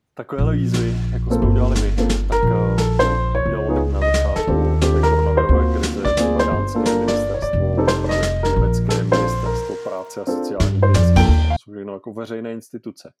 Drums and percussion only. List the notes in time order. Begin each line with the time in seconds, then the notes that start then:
0.39 brush sweep
0.73 snare, hi-hat pedal
1.41 brush sweep
1.75 snare, hi-hat pedal
1.98 snare
2.09 snare, hi-hat pedal
2.32 snare
2.44 brush sweep
2.78 snare, hi-hat pedal
3.00 snare
3.46 brush sweep
4.14 snare, hi-hat pedal
4.36 snare
4.48 brush sweep
4.81 snare, hi-hat pedal
5.03 snare
5.49 brush sweep
5.83 snare, hi-hat pedal
6.05 kick
6.17 snare, hi-hat pedal
6.39 snare
6.51 brush sweep
6.85 snare, hi-hat pedal
7.08 snare
7.54 brush sweep
7.88 snare, hi-hat pedal
8.11 snare
8.22 snare, hi-hat pedal
8.45 snare
8.56 brush sweep
8.90 snare, hi-hat pedal
9.13 snare
10.60 brush sweep, snare
10.94 snare, hi-hat pedal
11.16 kick, ride